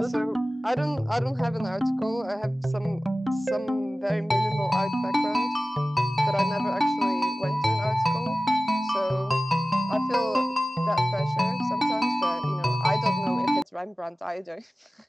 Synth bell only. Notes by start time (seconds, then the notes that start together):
4.31 A5
4.72 B5
5.14 A5
5.35 B5
5.55 D6
5.97 B5
6.18 A5
6.39 B5
6.81 A5
7.01 B5
7.22 B5
7.64 A5
8.06 B5
8.48 A5
8.68 B5
8.89 D6
9.31 C6
9.51 B5
9.72 C6
10.14 B5
10.35 C6
10.56 C6
10.97 A5
11.39 B5
11.81 A5
12.02 B5
12.22 D6
12.64 B5
12.85 A5
13.06 B5
13.47 A5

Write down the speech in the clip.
Good. So I don't, I don't have an art school. I have some, some very minimal art background, but I never actually went to an art school. So I feel that pressure sometimes that you know I don't know if it's Rembrandt either.